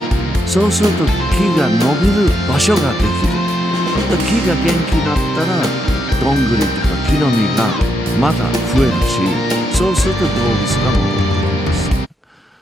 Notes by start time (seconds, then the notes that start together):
Already playing: D#3 A#3 D#4 F4 A#4 D#5 F5
0.09 C2 A#3 D#4 F4, kick, closed hi-hat
0.33 F2 C3 F3 A3 C4 F4 A4 C5, kick, closed hi-hat
0.60 closed hi-hat
0.81 F3 A3 C4 F4 A4 D#5, snare, closed hi-hat, tambourine
1.07 C2 F2 C3 F3 A3 C4 F4 A4, kick, closed hi-hat
1.20 C5
1.31 F3 F4 A4 C5, kick, closed hi-hat
1.53 A3 C4 F4 A4 C5, closed hi-hat
1.58 G5
1.78 F3 A3 C4 F4 A4 D5, snare, closed hi-hat, tambourine
1.82 F5
2.01 F2 A3 C4 F4, kick, closed hi-hat
2.06 F5
2.25 F2 C3 F3 A3 C4 F4 A4 C5, kick, closed hi-hat
2.31 F5
2.52 D5, closed hi-hat
2.73 F3 A3 C4 F4 A4 C5, closed hi-hat, tambourine
2.77 snare
2.97 F2 C3 F3 A3 C4 F4, kick, closed hi-hat
3.03 C5
3.21 F3 F4 A4 C5, kick, closed hi-hat
3.28 C5
3.46 A3 C4 F4 A4 C5, closed hi-hat
3.70 F3 A3 C4 F4 A4 C5, snare
3.86 snare
3.94 C2 C3 D#3 G3 A#3 C4 D#4 G4 A#4 C5, snare
4.10 snare
4.19 C2 C3 G3 C4 D#4, crash
4.44 closed hi-hat
4.67 C3 D#3 G3 C4 D#4 G4 A#4 C5, snare, closed hi-hat, tambourine
4.92 G2 A#4, kick, closed hi-hat
5.05 C5
5.13 C3 D#4 A#4 C5, kick, closed hi-hat
5.39 G3 C4 D#4 A#4 D#5 G5, closed hi-hat
5.63 C3 G3 C4 D#4 A#4 D5 F5, snare, closed hi-hat, tambourine
5.85 C3 D#3 D#4 F5, kick, closed hi-hat
5.89 C2 G3 C4 G4, snare
6.09 C3 D#4 A#4 C5 G5, kick, closed hi-hat
6.13 C2 G3 C4 D#4
6.33 G5, closed hi-hat
6.50 snare
6.58 C3 D#3 G3 C4 D#4 G4 A#4 D#5, closed hi-hat, tambourine
6.62 C4 D#4, snare
6.83 C2 F5, kick, closed hi-hat
7.08 C3 D#4 A#4 D#5, kick, closed hi-hat
7.31 G3 C4 D#4 A#4 D#5, closed hi-hat
7.54 C3 G3 C4 D#4 A#4 C5, snare, closed hi-hat, tambourine
7.79 A#1 A#2 D3 F3 A#3 D4 F4 A#4 D5, kick, closed hi-hat
7.83 snare
8.02 A#1 A#2 D3 F3 A#3 D4, closed hi-hat
8.30 closed hi-hat
8.43 snare
8.52 A#2 D3 F3 A#3 D4 F4 A#4 D5, snare, closed hi-hat, tambourine
8.76 F2 D5, kick, closed hi-hat
8.91 C5
9.01 A#2 F4 A#4 D5, kick, closed hi-hat
9.24 F3 A#3 D4 F4 A#4 C5, closed hi-hat
9.48 D3 F3 A#3 D4 F4 A#4 D5, snare, closed hi-hat, tambourine
9.72 A#1 F3 A#3 D4 C5, kick, closed hi-hat
9.96 G1 G2 D3 G3 A#3 D4 G4 A#4 D5, kick, snare
10.23 snare
10.35 snare
10.45 G2 D3 G3 A#3 D4 G4 A#4 C5, high tom
10.69 G1 G2 D3 G3 A#3 D4 G4, high tom
10.82 mid tom
10.92 G2 G4 A#4 D5, kick, mid tom
11.16 G3 A#3 D4 G4 A#4 D5, mid tom
11.31 mid tom
11.42 D3 G3 A#3 D4 G4 A#4 C5, mid tom
11.66 F1 G3 A#3 D4, floor tom
11.79 floor tom
11.90 C2 C3 G3 C4 D#4 G4, kick, closed hi-hat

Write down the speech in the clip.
そうすると木が伸びる場所ができる。木が元気になったらどんぐりとか木の実がまた増えるしそうすると動物が戻ってきますね。